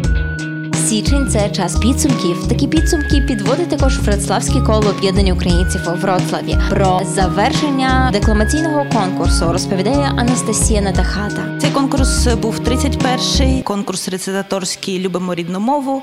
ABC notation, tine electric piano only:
X:1
M:4/4
L:1/8
Q:"Swing 16ths" 1/4=88
K:Ebm
V:1 name="Tine electric piano" clef=bass
E, E E G, E, E G, G, | D, D D F, D, D F, F, | E, E E G, E, E G, G, | D, D D F, D, D F, F, |
E, E E G, E, E G, G, |]